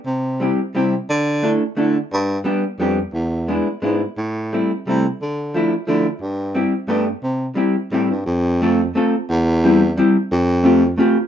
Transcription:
X:1
M:3/4
L:1/8
Q:"Swing" 1/4=176
K:C
V:1 name="Hollow-body jazz guitar"
z2 [G,CEG] z [G,CEG] z | z2 [A,DEA] z [A,DEA] z | z2 [G,B,DG] z [G,B,DG] z | z2 [^G,B,DE] z [G,B,DE] z |
z2 [G,A,CE] z [G,A,CE] z | z2 [F,A,DE] z [F,A,DE] z | z2 [G,CEG] z [A,B,DG] z | z2 [G,CEG] z [G,CEG] z |
[K:F] z2 [A,CFA] z [A,CFA] z | z2 [G,CEG] z [G,CEG] z | z2 [A,CFG] z [A,CFG] z |]
V:2 name="Baritone saxophone" clef=bass
C,4 C,2 | D,4 D,2 | G,,2 z2 F,,2 | E,,4 ^G,,2 |
A,,4 C,2 | D,4 D,2 | G,,4 G,,2 | C,2 z2 A,, G,, |
[K:F] F,,6 | E,,6 | F,,6 |]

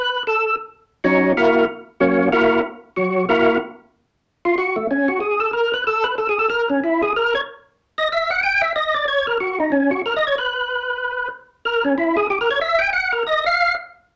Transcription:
X:1
M:4/4
L:1/8
Q:"Swing" 1/4=186
K:F#mix
V:1 name="Tonewheel organ"
B =A2 z3 [F,CDF]2 | [A,EFA]2 z2 [F,A,CF]2 [A,EFA]2 | z2 [F,F]2 [A,EFA]2 z2 | z3 ^E F =A, C F |
G =A ^A B =A B (3A G A | A C E G A c z2 | z d e f =g e d =d | c A F D C F (3A d c |
B6 z2 | A C E G (3=G A c e =g | f A d ^e2 z3 |]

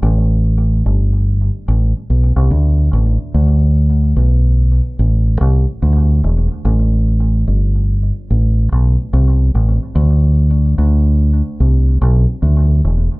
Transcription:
X:1
M:4/4
L:1/16
Q:"Swing 16ths" 1/4=73
K:Ddor
V:1 name="Fingered electric bass" clef=bass
A,,,4 G,,,3 z A,,, z B,,, C,, D,,2 A,,, z | D,,4 B,,,3 z A,,,2 C,, z D,,2 E,,, z | A,,,4 G,,,3 z A,,,2 B,,, z C,,2 A,,, z | D,,4 D,,3 z C,,2 B,,, z D,,2 E,,, z |]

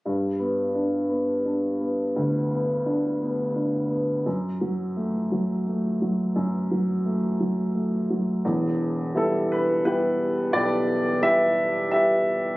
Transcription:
X:1
M:3/4
L:1/16
Q:1/4=86
K:Em
V:1 name="Upright piano"
z12 | z12 | z12 | z12 |
z4 A2 B2 B4 | d4 e4 e3 z |]
V:2 name="Upright piano"
G,,2 B,2 D2 B,2 D2 B,2 | D,,2 B,2 D2 B,2 D2 B,2 | F,,2 F,2 A,2 F,2 A,2 F,2 | F,,2 F,2 A,2 F,2 A,2 F,2 |
[E,,,E,,]4 [G,B,E]4 [G,B,EG]4 | [B,,,GB]4 [G,B,EGB]4 [G,B,EGB]4 |]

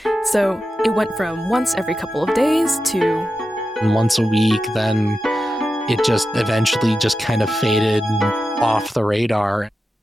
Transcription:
X:1
M:4/4
L:1/8
Q:"Swing 16ths" 1/4=81
K:A
V:1 name="Synth texture"
g8- | g8- | g8 |]
V:2 name="Ukulele"
[GA] E A2 E2 [CEA] C | [AB] F B2 F2 [DFB] D | [AB] E B2 E2 [DEB] D |]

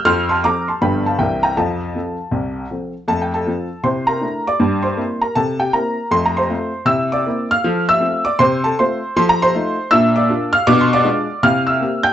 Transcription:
X:1
M:4/4
L:1/8
Q:"Swing" 1/4=158
K:F
V:1 name="Upright piano"
[c'f'] [ac'] [bd'] [ac'] [g=b] [fa] [eg] [g_b] | [fa]6 z2 | (3a g [Aa]- [Aa]2 [cc'] [Bb]2 [dd']- | [dd'] [cc']2 [Bb] [Aa] [Gg] [Bb]2 |
(3c' b [cc']- [cc']2 [ee'] [dd']2 [ff']- | [ff'] [ee']2 [dd'] [cc'] [Aa] [cc']2 | (3c' b [cc']- [cc']2 [ee'] [dd']2 [ff'] | (3d' c' [dd']- [dd']2 [ff'] [ee']2 [gg'] |]
V:2 name="Upright piano"
[F,,F,]2 [F,CA]2 [G,,,G,,F,=B,=B]2 [C,,C,E,C_B]2 | [F,,F,]2 [F,CA]2 [C,,C,]2 [F,CA]2 | [F,,A,]2 [F,CF]2 [C,E]2 [A,DE]2 | G,,2 [B,CE]2 C,2 [B,CE]2 |
[F,,A,]2 [A,CF]2 [C,E]2 [B,CE]2 | [F,A]2 [A,CF]2 C,2 [A,CF]2 | [F,A]2 [A,_EF]2 [B,,D]2 [B,DF]2 | [=B,,D]2 [^G,DF]2 [C,E]2 [_B,C=G]2 |]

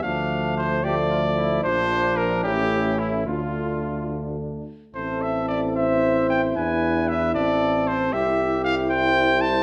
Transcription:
X:1
M:6/8
L:1/16
Q:3/8=75
K:Dm
V:1 name="Trumpet"
f4 c2 d6 | c4 B2 G4 E2 | F6 z6 | [K:Am] c2 e2 d2 e4 g2 |
^g4 e2 d4 c2 | e4 f2 g4 a2 |]
V:2 name="Flugelhorn"
D6 G2 F2 E2 | D6 E6 | F8- F z3 | [K:Am] A6 c6 |
B6 A6 | G6 c6 |]
V:3 name="French horn"
A,6 A,6 | D6 ^C6 | D8- D2 z2 | [K:Am] E12- |
E12 | E12 |]
V:4 name="Euphonium"
F,6 F,6 | F,6 A,6 | A,8- A,2 z2 | [K:Am] C12 |
D6 C6 | G,12 |]
V:5 name="Bass trombone" clef=bass
D,,12 | B,,,6 A,,,6 | D,,8- D,,2 z2 | [K:Am] A,,,12 |
E,,6 A,,,6 | C,,12 |]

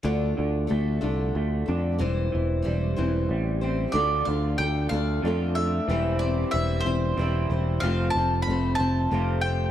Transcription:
X:1
M:6/8
L:1/8
Q:3/8=62
K:Dm
V:1 name="Mandolin"
z6 | z6 | d f g f2 e- | e d e c2 z |
f a =b a2 g |]
V:2 name="Steel-string acoustic guitar"
[D,A,DFA]2 [A,DFA] [D,A,DFA]2 [DFA] | [E,G,CEc]2 [G,CEc] [E,G,CEc]2 [CEc] | [D,A,DFA] [DFA] [A,DFA] [D,A,DFA] [A,DFA] [DFA] | [E,G,CEc] [CEc] [G,CEc] [E,G,CEc] [G,CEc] [CEc] |
[F,A,CFc] [CFc] [A,CFc] [F,A,CFc] [A,CFc] [CFc] |]
V:3 name="Clean electric guitar" clef=bass
D, D, A, D, A, D | E, E, G, E, G, C | [D,A,DF]4 [D,A,DF]2 | [E,G,CE]4 [E,G,CE]2 |
[F,,C,F,A,CF]4 [F,,C,F,A,CF]2 |]
V:4 name="Picked electric bass" clef=bass
D,, D,, D,, C,, D,, F,, | E,,, E,,, E,,, E,,, A,,,2 | D,, D,, D,, D,, F,,2 | E,,,2 E,,, E,,, E,,, E,,, |
F,,, F,,, F,,, F,,, F,,,2 |]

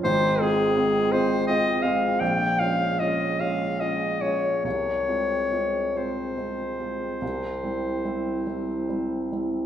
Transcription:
X:1
M:12/8
L:1/8
Q:3/8=49
K:Cphr
V:1 name="Clarinet"
c A2 c e f g f e f e d | d3 c8 z |]
V:2 name="Grand piano"
[A,,,A,,] [A,CF] [A,CF] [A,CF] [A,CF] [A,CF] B,,, [A,DF] [A,DF] [A,DF] [A,DF] [A,DF] | C,, [A,CF] [A,CF] [A,CF] [A,CF] [A,CF] C,, [G,C=E] [G,CE] [G,CE] [G,CE] [G,CE] |]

